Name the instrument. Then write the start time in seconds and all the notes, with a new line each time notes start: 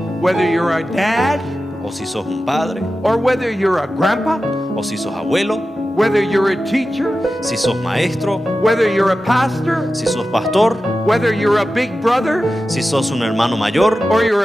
upright piano
Already playing: A2 E3 A3 C#4 E4 A4 A5
0.07 C#4
0.34 E4 G#4 G#5
0.61 C#4
0.89 A3
1.16 F#2 A4 A5
1.44 C#3
1.73 C#4
1.99 F#4
2.25 C#4
2.53 A3
2.80 F#2
3.08 C#3
3.35 C#4
3.62 F#4
3.89 C#4
4.02 D#5
4.17 A3
4.43 C#3 C#5
4.70 G#3
4.97 E4
5.23 C#4
5.49 E4
5.76 C#4
6.01 C#3 G#4
6.30 G#3
6.57 E4
6.85 C#4
7.05 A4
7.11 E4
7.24 B4
7.39 C#4
7.45 C#5
7.64 B2 B4
7.93 D#3
8.20 D#4
8.46 F#3 C#5
8.66 D#5
8.73 D#4
8.85 C#5
8.99 F#3
9.26 B2
9.53 D#3
9.80 D#4
10.06 F#3 B4
10.32 D#4
10.45 D#5
10.60 F#3
10.84 A2 C#5
11.12 E3
11.38 C#4
11.64 E4
11.91 C#4
12.19 A3
12.42 A2 A4
12.69 E3
12.95 C#4
13.23 E4
13.47 C#4
13.75 A3
13.81 B4
14.01 F#2 C#5
14.21 A4